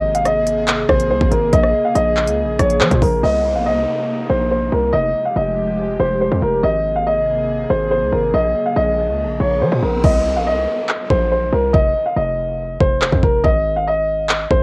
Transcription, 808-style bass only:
0.00 0.85 G#1 loud
0.89 1.12 G#1 loud
1.10 1.20 C2 loud
1.21 1.31 G#1 loud
1.32 1.52 G#1 loud
1.53 1.73 A#1 loud
1.95 2.29 A#1 loud
2.27 2.45 C#2 loud
2.43 2.59 A#1 medium
2.59 2.82 A#1 loud
2.81 2.91 F3 loud
2.91 3.01 A#2 loud
3.02 3.22 A#1 loud
3.23 3.57 C2 loud
3.55 3.73 A#1 medium
3.71 3.86 C2 loud
4.30 4.70 A#1 loud
4.72 4.93 C2 loud
4.93 5.14 F1 loud
5.36 5.97 F1 loud
6.00 6.30 F1 loud
6.32 6.42 F2 loud
6.42 6.63 F1 loud
6.63 7.66 G#1 loud
7.70 8.03 G#1 loud
8.02 8.12 C2 loud
8.12 8.33 G#1 loud
8.34 8.54 A#1 loud
8.76 9.10 A#1 loud
9.08 9.26 C#2 medium
9.24 9.39 A#1 medium
9.40 9.63 A#1 loud
9.61 9.71 F3 loud
9.72 9.82 A#2 loud
9.83 10.03 A#1 loud
10.04 10.37 C2 loud
10.36 10.53 A#1 loud
10.52 10.67 C2 loud
11.10 11.51 A#1 loud
11.53 11.73 C2 loud
11.74 11.95 F1 loud
12.17 12.78 F1 loud
12.80 13.11 F1 loud
13.12 13.23 F2 loud
13.23 13.44 F1 loud
13.44 14.47 G#1 loud
14.51 14.63 G#1 loud

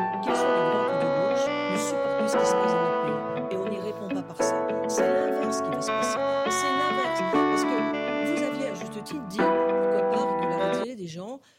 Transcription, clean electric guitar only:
0.14 0.22 G3 medium
0.28 0.37 B3 medium
0.58 muted clean electric guitar stroke soft
0.72 0.81 A3 medium
1.02 1.10 B3 medium
1.16 muted clean electric guitar stroke soft
1.31 1.39 B3 medium
1.75 1.83 A3 medium
2.19 2.28 A3 medium
2.34 muted clean electric guitar stroke soft
2.49 2.57 F#3 medium
2.64 2.72 A3 medium
2.93 muted clean electric guitar stroke soft
3.08 3.16 A3 medium
3.37 3.46 B3 medium
3.52 muted clean electric guitar stroke soft
3.67 3.75 A3 medium
4.11 4.19 C#4 medium
4.40 muted clean electric guitar stroke soft
4.70 4.78 A3 medium
4.84 4.92 A3 medium
4.99 5.07 F#3 medium
5.28 muted clean electric guitar stroke soft
5.43 5.51 A3 medium
5.73 5.81 B3 medium
5.87 muted clean electric guitar stroke soft
6.02 6.10 B3 medium
6.46 6.54 A3 medium
6.90 6.98 A3 medium
7.05 muted clean electric guitar stroke soft
7.19 7.28 F#3 medium
7.34 7.43 D4 medium
7.64 muted clean electric guitar stroke soft
7.78 7.87 A3 medium
8.08 8.16 B3 medium
8.23 muted clean electric guitar stroke soft
8.37 8.46 B3 medium
8.81 8.90 A3 medium
9.11 muted clean electric guitar stroke soft
9.40 9.48 F#3 medium
9.55 9.63 G3 medium
9.69 9.78 B3 medium
9.99 muted clean electric guitar stroke soft
10.14 10.22 A3 medium
10.43 10.51 B3 medium
10.58 muted clean electric guitar stroke soft
10.72 10.81 B3 medium

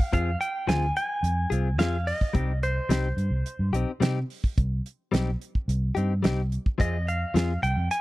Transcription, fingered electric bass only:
0.13 0.35 F2 medium
0.68 0.90 D2 medium
1.23 1.45 F2 loud
1.51 1.78 C2 medium
1.78 2.12 F2 medium
2.21 muted fingered electric bass stroke soft
2.35 2.78 C2 loud
2.89 3.11 C2 medium
3.17 3.28 G2 medium
3.30 3.42 C2 medium
3.59 3.70 G2 medium
3.72 3.84 B1 medium
4.01 4.23 C3 medium
4.58 4.79 C2 medium
5.13 5.35 B1 medium
5.68 5.90 C2 medium
5.96 6.25 G2 medium
6.24 6.57 C2 medium
6.67 muted fingered electric bass stroke soft
6.80 7.23 F2 loud
7.34 7.56 F2 loud
7.63 7.74 C2 medium
7.77 7.87 F2 medium

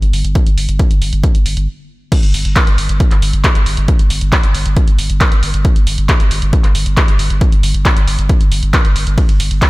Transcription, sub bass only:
0.02 0.12 G1 medium
0.13 0.24 G1 loud
0.24 0.35 G1 medium
0.46 0.57 G1 medium
0.57 0.68 G1 loud
0.68 0.79 G1 medium
0.90 1.01 G1 medium
1.02 1.12 G1 loud
1.13 1.23 G1 medium
1.35 1.45 G1 medium
1.46 1.56 G1 loud
1.57 1.67 G1 medium
2.23 2.33 G1 medium
2.34 2.44 G1 loud
2.45 2.56 G1 medium
2.67 2.77 G1 medium
2.78 2.89 G1 loud
2.89 3.00 G1 medium
3.11 3.21 G1 medium
3.22 3.33 G1 loud
3.33 3.44 G1 medium
3.55 3.66 G1 medium
3.66 3.77 G1 loud
3.77 3.88 G1 medium
4.00 4.10 G1 medium
4.11 4.21 G1 loud
4.22 4.32 G1 medium
4.44 4.54 G1 medium
4.55 4.65 G1 loud
4.66 4.76 G1 medium
4.88 4.98 G1 medium
4.99 5.09 G1 loud
5.10 5.21 G1 medium
5.32 5.42 G1 medium
5.43 5.53 G1 loud
5.54 5.65 G1 medium
5.76 5.86 G1 medium
5.87 5.97 G1 loud
5.98 6.09 G1 medium
6.20 6.30 G1 medium
6.31 6.42 G1 loud
6.42 6.53 G1 medium
6.64 6.74 G1 medium
6.75 6.85 G1 loud
6.86 6.97 G1 medium
7.08 7.18 G1 medium
7.19 7.30 G1 loud
7.30 7.41 G1 medium
7.52 7.62 G1 medium
7.63 7.74 G1 loud
7.74 7.85 G1 medium
7.96 8.07 G1 medium
8.07 8.18 G1 loud
8.18 8.29 G1 medium
8.40 8.51 G1 medium
8.51 8.62 G1 loud
8.63 8.73 G1 medium
8.85 8.95 G1 medium
8.96 9.06 G1 loud
9.07 9.17 G1 medium
9.29 9.39 G1 medium
9.40 9.50 G1 loud
9.51 9.62 G1 medium

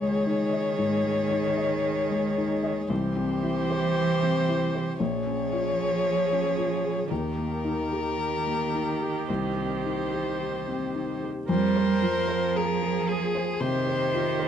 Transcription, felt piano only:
0.00 0.75 C#2 medium
0.00 1.04 G#3 soft
0.00 0.27 D#4 soft
0.00 0.32 D#5 soft
0.27 0.69 D#4 soft
0.53 0.95 D#5 medium
0.79 1.21 G#2 medium
1.04 1.47 G#3 soft
1.31 1.73 D#4 medium
1.57 2.42 D#5 medium
2.11 2.53 G#3 soft
2.38 2.80 D#4 medium
2.63 2.90 D#5 medium
2.90 4.95 C2 medium
3.16 3.59 C4 medium
3.43 3.85 E4 medium
3.70 4.53 C5 medium
4.23 4.64 C4 soft
4.48 4.89 E4 medium
4.75 5.00 C5 medium
5.00 7.06 A#1 medium
5.26 5.68 C#4 soft
5.52 5.94 F4 medium
5.79 6.63 G#4 medium
6.32 6.74 C#4 medium
6.58 7.00 F4 medium
6.85 7.11 G#4 soft
7.11 9.25 D#2 medium
7.38 7.81 A#3 soft
7.64 8.08 D#4 soft
7.93 8.80 G4 soft
8.47 8.90 A#3 soft
8.75 9.18 D#4 soft
9.02 9.29 G4 soft
9.30 11.45 C2 soft
9.57 10.01 C4 soft
9.85 10.29 D#4 soft
10.13 11.00 G4 soft
10.68 11.12 C4 soft
10.95 11.38 D#4 soft
11.23 11.49 G4 soft
11.49 13.57 F2 medium
11.76 12.18 C5 medium
12.02 12.44 F4 medium
12.28 12.71 C5 medium
12.55 12.97 G#4 medium
12.82 13.08 A#4 soft
13.08 13.50 G#4 medium
13.35 13.77 C5 medium
13.60 14.03 C3 medium
13.87 14.29 C5 medium
14.14 14.48 F4 medium
14.40 14.48 C5 medium

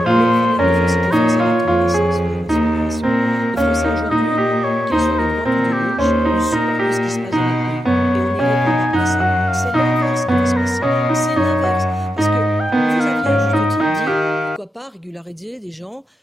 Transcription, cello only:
0.06 0.56 A#2 medium
0.59 1.10 F2 medium
1.12 1.64 A#2 medium
1.67 2.45 F2 medium
2.49 3.01 D#2 medium
3.04 3.55 A#2 medium
3.58 4.09 D#2 medium
4.11 4.88 A#2 medium
4.92 5.43 D#2 medium
5.46 5.96 A#2 medium
5.99 6.50 D#2 medium
6.52 7.29 A#2 medium
7.33 7.84 B2 medium
7.86 8.37 F#2 medium
8.40 8.91 B2 medium
8.94 9.70 F#2 medium
9.75 10.25 B2 medium
10.28 10.79 F#2 medium
10.82 11.34 B2 medium
11.37 12.14 F#2 medium
12.18 12.69 G#2 medium
12.71 13.23 D#3 medium
13.25 13.77 G#2 medium
13.80 14.56 D#3 medium

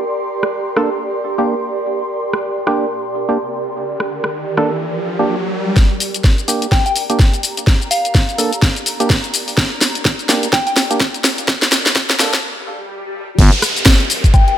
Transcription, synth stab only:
0.76 0.90 A#3 medium
0.76 0.90 D4 medium
0.76 0.90 A4 loud
1.38 1.55 A#3 medium
1.38 1.55 D4 medium
1.38 1.55 G4 loud
2.67 2.86 A#3 medium
2.67 2.86 D4 medium
2.67 2.86 G4 medium
3.29 3.38 A#3 medium
3.29 3.38 D4 medium
3.29 3.38 G4 medium
4.58 4.71 A#3 medium
4.58 4.71 D4 medium
4.58 4.71 A4 loud
5.19 5.36 A#3 medium
5.19 5.36 D4 medium
5.19 5.36 G4 loud
6.48 6.67 A#3 medium
6.48 6.67 D4 medium
6.48 6.67 G4 medium
7.10 7.19 A#3 medium
7.10 7.19 D4 medium
7.10 7.19 G4 loud
8.38 8.52 A#3 loud
8.38 8.52 D4 medium
8.38 8.52 A4 loud
9.00 9.17 A#3 medium
9.00 9.17 D4 medium
9.00 9.17 G4 loud
10.29 10.48 A#3 medium
10.29 10.48 D4 medium
10.29 10.48 G4 medium
10.90 11.00 A#3 medium
10.90 11.00 D4 medium
10.90 11.00 G4 medium
12.19 12.33 A#3 medium
12.19 12.33 D4 medium
12.19 12.32 A4 loud

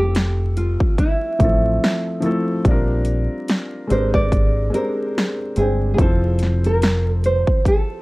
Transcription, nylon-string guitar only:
0.00 0.58 G4 medium
0.57 0.99 F4 medium
0.99 2.20 E4 medium
3.92 4.14 C5 medium
4.15 4.74 D5 loud
4.74 5.58 A#4 loud
5.58 5.93 G#4 medium
5.94 5.99 G#4 medium
6.00 6.66 A4 medium
6.66 7.09 A#4 medium
7.09 7.25 A4 medium
7.26 7.63 C5 medium
7.68 8.01 A4 medium

